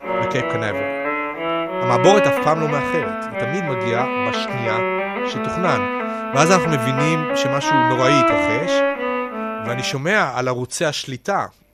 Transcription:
\new Staff \with { instrumentName = "Cello" } { \time 6/8 \key b \minor \tempo 4. = 60 <ais, fis>8 e8 cis8 d8 e8 fis8 | cis'8 b16 a16 b8 a8 g8 fis8 | b8 a16 g16 fis8 g16 b16 a8 b8 | \key a \mixolydian a8 b8 a8 b8 cis'8 ees'8 |
e'8 d'8 cis'8 b8 a8 g8 | }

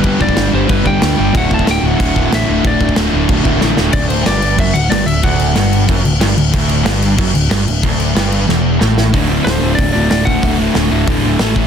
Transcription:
<<
  \new Staff \with { instrumentName = "Lead electric guitar" } { \time 4/4 \key d \major \tempo 4 = 185 b'8 d''4 c''8 b'8 g''4. | fis''8 a''8 g''8 fis''4. e''4 | d''4 r2. | d''8 c''8 d''4 e''8 fis''8 d''8 e''8 |
fis''2 r2 | r1 | r1 | r4 c''4 d''8 d''8 d''8 fis''8~ |
fis''8 r2. r8 | }
  \new Staff \with { instrumentName = "Distorted electric guitar" } { \clef bass \time 4/4 \key d \major <g, d g b d' g'>2.~ <g, d g b d' g'>8 <g, d g b d' g'>8 | <d, a, d a fis'>2.~ <d, a, d a fis'>8 <d, a, d a fis'>8 | <d, a, d a fis'>2.~ <d, a, d a fis'>8 <d, a, d a fis'>8 | d,4 g,4 fis,8 d,8 g,8 d,8 |
d,4 g,4 fis,8 d,8 g,8 d,8 | d,4 g,4 fis,8 d,8 g,8 d,8 | d,4 g,4 e,4 a,4 | <d, a, d a fis'>1 |
<d, a, d a fis'>2. <a, e a>4 | }
  \new Staff \with { instrumentName = "Overdriven electric guitar" } { \clef bass \time 4/4 \key d \major <g, d g>8 <g, d g>8 <g, d g>8 <g, d g>8 <g, d g>8 <g, d g>8 <g, d g>8 <g, d g>8 | <d, a, d>8 <d, a, d>8 <d, a, d>8 <d, a, d>8 <d, a, d>8 <d, a, d>8 <d, a, d>8 <d, a, d>8 | <d, a, d>8 <d, a, d>8 <d, a, d>8 <d, a, d>8 <d, a, d>8 <d, a, d>8 <d, a, d>8 <d, a, d>8 | d,4 g,4 fis,8 d,8 g,8 d,8 |
d,4 g,4 fis,8 d,8 g,8 d,8 | d,4 g,4 fis,8 d,8 g,8 d,8 | d,4 g,4 e,4 a,4 | <d, a, d>8 <d, a, d>8 <d, a, d>8 <d, a, d>8 <d, a, d>8 <d, a, d>8 <d, a, d>8 <d, a, d>8 |
<d, a, d>8 <d, a, d>8 <d, a, d>8 <d, a, d>8 <d, a, d>8 <d, a, d>8 <a, e a>8 <a, e a>8 | }
  \new Staff \with { instrumentName = "Overdriven electric guitar" } { \clef bass \time 4/4 \key d \major <g, d g>8 <g, d g>8 <g, d g>8 <g, d g>8 <g, d g>8 <g, d g>8 <g, d g>8 <g, d g>8 | <d, a, d>8 <d, a, d>8 <d, a, d>8 <d, a, d>8 <d, a, d>8 <d, a, d>8 <d, a, d>8 <d, a, d>8 | <d, a, d>8 <d, a, d>8 <d, a, d>8 <d, a, d>8 <d, a, d>8 <d, a, d>8 <d, a, d>8 <d, a, d>8 | d,4 g,4 fis,8 d,8 g,8 d,8 |
d,4 g,4 fis,8 d,8 g,8 d,8 | d,4 g,4 fis,8 d,8 g,8 d,8 | d,4 g,4 e,4 a,4 | <d, a, d>8 <d, a, d>8 <d, a, d>8 <d, a, d>8 <d, a, d>8 <d, a, d>8 <d, a, d>8 <d, a, d>8 |
<d, a, d>8 <d, a, d>8 <d, a, d>8 <d, a, d>8 <d, a, d>8 <d, a, d>8 <a, e a>8 <a, e a>8 | }
  \new Staff \with { instrumentName = "Picked electric bass" } { \clef bass \time 4/4 \key d \major g,,8 g,,8 g,,8 g,,8 g,,8 g,,8 d,8 g,,8 | d,,8 d,,8 d,,8 d,,8 d,,8 d,,8 a,,8 d,,8 | d,,8 d,,8 d,,8 d,,8 d,,8 d,,8 a,,8 d,,8 | d,,4 g,,4 fis,,8 d,,8 g,,8 d,,8 |
d,,4 g,,4 fis,,8 d,,8 g,,8 d,,8 | d,,4 g,,4 r8 d,,8 g,,8 d,,8 | d,,4 g,,4 e,,4 a,,4 | r4 d,,8 d,,8 d,,8 d,,8 d,,4 |
d,,4 d,,8 d,,8 d,,8 d,,8 a,,4 | }
  \new DrumStaff \with { instrumentName = "Drums" } \drummode { \time 4/4 <cymc bd>8 bd16 bd16 <cymc sn>4 <cymc bd>8 bd8 <cymc sn>4 | <cymc bd>8 bd16 bd16 <cymc sn>4 <cymc bd>8 bd8 <cymc sn>4 | <cymc bd>8 bd16 bd16 <cymc sn>4 <cymc bd>8 bd8 sn8 sn8 | <cymc bd>8 cymc8 <cymc sn>8 cymc8 <cymc bd>8 cymc8 <cymc sn>8 cymc8 |
<cymc bd>8 cymc8 <cymc sn>8 cymc8 <cymc bd>8 cymc8 <cymc sn>8 cymc8 | <cymc bd>8 cymc8 <cymc sn>8 cymc8 <cymc bd>8 cymc8 <cymc sn>8 cymc8 | <cymc bd>8 cymc8 <cymc sn>8 cymc8 sn4 sn8 sn8 | <hho bd>4 <hho sn>4 <hho bd>4 <hho sn>8 bd8 |
<hho bd>4 <hho sn>4 <hho bd>4 <hho sn>8 bd8 | }
>>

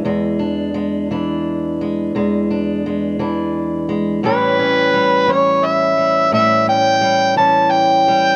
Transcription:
<<
  \new Staff \with { instrumentName = "Harmonica" } { \time 12/8 \key a \major \tempo 4. = 57 r1. | b'4. cis''8 e''4 e''8 g''4 a''8 g''4 | }
  \new Staff \with { instrumentName = "Steel-string acoustic guitar" } { \clef bass \time 12/8 \key a \major << { gis8 d'8 gis8 d'4 gis8 gis8 d'8 gis8 d'4 gis8 | <e g cis' g'>8 cis'8 g8 cis'4 g8 g8 cis'8 g8 cis'4 g8 | } \\ { e,4. e4. e,4. e4. | a,4. e4. a,4. e4. | } >> }
>>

